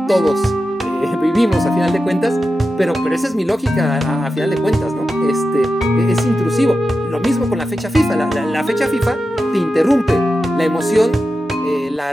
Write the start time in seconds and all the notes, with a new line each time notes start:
0.08 G#3 G4
0.27 cajon slap
0.44 cajon bass
0.73 G4
0.80 C4 F4, cajon slap
1.00 cajon slap
1.35 cajon slap
1.52 F3 C4 D#4, cajon bass
1.88 D4, cajon slap
2.07 cajon slap
2.25 C4 G#4
2.42 cajon slap
2.60 cajon bass
2.95 C4, cajon slap
3.14 cajon slap
3.32 cajon slap
3.49 cajon slap
3.66 D#3 A#3, cajon bass
4.01 cajon slap
4.06 D4
4.21 cajon slap
4.37 D#4 G4
4.56 cajon slap
4.73 cajon bass
5.09 A#3 G4, cajon slap
5.26 cajon slap
5.45 cajon slap
5.64 cajon slap
5.81 A#2 A#3 G#4, cajon bass, cajon slap
6.01 cajon slap
6.18 cajon slap
6.53 A#4, cajon slap
6.89 cajon bass, cajon slap
7.24 A#3, cajon slap
7.43 cajon bass
7.60 cajon slap
7.78 cajon slap
7.95 G#3 C4 F4, cajon bass
8.31 D#4, cajon slap
8.51 cajon slap
8.67 G#4 A#4
8.86 cajon slap
9.02 cajon bass
9.38 C4 G#4, cajon slap
9.56 cajon slap
9.73 cajon slap
9.91 cajon slap
10.08 F3 C4 G4, cajon bass
10.44 F4, cajon slap
10.62 cajon slap
10.80 D#4 G#4
10.96 cajon slap
11.14 cajon bass
11.50 C4, cajon slap
11.69 cajon slap
11.85 cajon slap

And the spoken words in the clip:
todos eh, vivimos a final de cuentas. Pero, pero esa es mi lógica a, final de cuentas, ¿no? Este, e, es intrusivo. Lo mismo con la fecha FIFA. La, fecha FIFA te interrumpe la emoción, eh, la